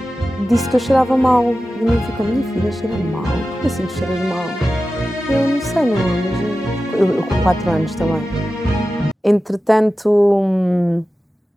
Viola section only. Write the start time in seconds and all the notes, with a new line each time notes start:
0.19 C5
0.52 C5 F5
0.87 C5
1.20 G#4 C5
1.89 C5 F5
2.23 C5
2.58 G#4 C5
2.92 C5
3.26 C5 F5
3.60 C5
3.94 G#4 C5
4.62 A#4 C#5
4.95 A#4
5.30 F4 A#4
5.63 A#4
5.96 A#4 C#5
6.31 A#4
6.65 F4 A#4
7.33 A#4 D#5
7.66 A#4
7.99 G#4 A#4
8.33 A#4
8.66 A#4 D#5
9.00 A#4